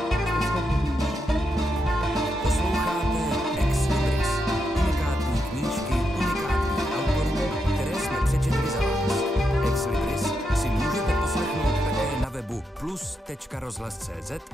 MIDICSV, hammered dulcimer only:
0, 0, Header, 1, 2, 480
1, 0, Start_track
1, 0, Tempo, 580271
1, 96, Time_signature, 2, 2, 24, 8
1, 5375, Tempo, 570342
1, 10212, End_track
2, 0, Start_track
2, 0, Title_t, "Hammered dulcimer"
2, 0, Program_c, 0, 15
2, 0, Note_on_c, 0, 55, 66
2, 137, Note_off_c, 0, 55, 0
2, 341, Note_on_c, 0, 57, 64
2, 354, Note_on_c, 0, 61, 56
2, 354, Note_on_c, 0, 64, 80
2, 460, Note_off_c, 0, 57, 0
2, 466, Note_off_c, 0, 64, 0
2, 467, Note_off_c, 0, 61, 0
2, 818, Note_on_c, 0, 57, 67
2, 825, Note_on_c, 0, 61, 56
2, 832, Note_on_c, 0, 64, 75
2, 940, Note_off_c, 0, 57, 0
2, 944, Note_off_c, 0, 61, 0
2, 947, Note_off_c, 0, 64, 0
2, 1307, Note_on_c, 0, 57, 65
2, 1313, Note_on_c, 0, 62, 57
2, 1319, Note_on_c, 0, 65, 63
2, 1425, Note_off_c, 0, 57, 0
2, 1428, Note_off_c, 0, 62, 0
2, 1431, Note_off_c, 0, 65, 0
2, 1777, Note_on_c, 0, 57, 70
2, 1781, Note_on_c, 0, 62, 64
2, 1787, Note_on_c, 0, 65, 71
2, 1901, Note_off_c, 0, 57, 0
2, 1903, Note_off_c, 0, 62, 0
2, 1906, Note_off_c, 0, 65, 0
2, 2266, Note_on_c, 0, 57, 68
2, 2273, Note_on_c, 0, 62, 58
2, 2274, Note_on_c, 0, 65, 69
2, 2385, Note_off_c, 0, 57, 0
2, 2389, Note_off_c, 0, 62, 0
2, 2390, Note_off_c, 0, 65, 0
2, 2745, Note_on_c, 0, 57, 68
2, 2755, Note_on_c, 0, 62, 70
2, 2758, Note_on_c, 0, 65, 78
2, 2865, Note_off_c, 0, 57, 0
2, 2870, Note_off_c, 0, 62, 0
2, 2871, Note_off_c, 0, 65, 0
2, 3222, Note_on_c, 0, 55, 71
2, 3231, Note_on_c, 0, 60, 66
2, 3236, Note_on_c, 0, 64, 72
2, 3347, Note_off_c, 0, 60, 0
2, 3350, Note_off_c, 0, 64, 0
2, 3691, Note_off_c, 0, 55, 0
2, 3701, Note_on_c, 0, 55, 67
2, 3709, Note_on_c, 0, 60, 56
2, 3710, Note_on_c, 0, 64, 77
2, 3826, Note_off_c, 0, 60, 0
2, 3826, Note_off_c, 0, 64, 0
2, 3983, Note_off_c, 0, 55, 0
2, 4178, Note_on_c, 0, 53, 61
2, 4182, Note_on_c, 0, 57, 62
2, 4192, Note_on_c, 0, 62, 70
2, 4301, Note_off_c, 0, 57, 0
2, 4306, Note_off_c, 0, 62, 0
2, 4645, Note_off_c, 0, 53, 0
2, 4654, Note_on_c, 0, 53, 80
2, 4664, Note_on_c, 0, 57, 76
2, 4669, Note_on_c, 0, 62, 91
2, 4780, Note_off_c, 0, 57, 0
2, 4783, Note_off_c, 0, 62, 0
2, 4938, Note_off_c, 0, 53, 0
2, 5132, Note_on_c, 0, 55, 65
2, 5136, Note_on_c, 0, 58, 55
2, 5141, Note_on_c, 0, 62, 61
2, 5254, Note_off_c, 0, 58, 0
2, 5257, Note_off_c, 0, 62, 0
2, 5600, Note_off_c, 0, 55, 0
2, 5610, Note_on_c, 0, 55, 67
2, 5617, Note_on_c, 0, 58, 59
2, 5623, Note_on_c, 0, 62, 70
2, 5737, Note_off_c, 0, 58, 0
2, 5740, Note_off_c, 0, 62, 0
2, 6084, Note_off_c, 0, 55, 0
2, 6094, Note_on_c, 0, 55, 64
2, 6094, Note_on_c, 0, 58, 58
2, 6106, Note_on_c, 0, 65, 77
2, 6217, Note_off_c, 0, 58, 0
2, 6223, Note_off_c, 0, 65, 0
2, 6564, Note_off_c, 0, 55, 0
2, 6574, Note_on_c, 0, 55, 67
2, 6576, Note_on_c, 0, 58, 54
2, 6583, Note_on_c, 0, 64, 70
2, 6699, Note_off_c, 0, 58, 0
2, 6702, Note_off_c, 0, 64, 0
2, 6864, Note_off_c, 0, 55, 0
2, 7061, Note_on_c, 0, 55, 55
2, 7068, Note_on_c, 0, 60, 63
2, 7075, Note_on_c, 0, 64, 71
2, 7185, Note_off_c, 0, 60, 0
2, 7189, Note_off_c, 0, 64, 0
2, 7535, Note_off_c, 0, 55, 0
2, 7545, Note_on_c, 0, 55, 65
2, 7556, Note_on_c, 0, 60, 59
2, 7560, Note_on_c, 0, 64, 70
2, 7670, Note_off_c, 0, 60, 0
2, 7672, Note_off_c, 0, 64, 0
2, 8013, Note_off_c, 0, 55, 0
2, 8024, Note_on_c, 0, 55, 68
2, 8035, Note_on_c, 0, 60, 58
2, 8042, Note_on_c, 0, 64, 60
2, 8149, Note_off_c, 0, 60, 0
2, 8153, Note_off_c, 0, 64, 0
2, 8498, Note_off_c, 0, 55, 0
2, 8508, Note_on_c, 0, 55, 65
2, 8513, Note_on_c, 0, 60, 58
2, 8522, Note_on_c, 0, 64, 69
2, 8628, Note_off_c, 0, 60, 0
2, 8632, Note_off_c, 0, 64, 0
2, 8785, Note_off_c, 0, 55, 0
2, 8989, Note_on_c, 0, 55, 69
2, 8992, Note_on_c, 0, 58, 50
2, 9000, Note_on_c, 0, 62, 67
2, 9106, Note_off_c, 0, 58, 0
2, 9111, Note_off_c, 0, 62, 0
2, 9452, Note_off_c, 0, 55, 0
2, 9462, Note_on_c, 0, 55, 64
2, 9469, Note_on_c, 0, 58, 57
2, 9477, Note_on_c, 0, 62, 69
2, 9584, Note_off_c, 0, 58, 0
2, 9588, Note_off_c, 0, 62, 0
2, 9925, Note_off_c, 0, 55, 0
2, 9935, Note_on_c, 0, 55, 59
2, 9946, Note_on_c, 0, 58, 55
2, 9952, Note_on_c, 0, 64, 68
2, 10061, Note_off_c, 0, 58, 0
2, 10063, Note_off_c, 0, 64, 0
2, 10212, Note_off_c, 0, 55, 0
2, 10212, End_track
0, 0, End_of_file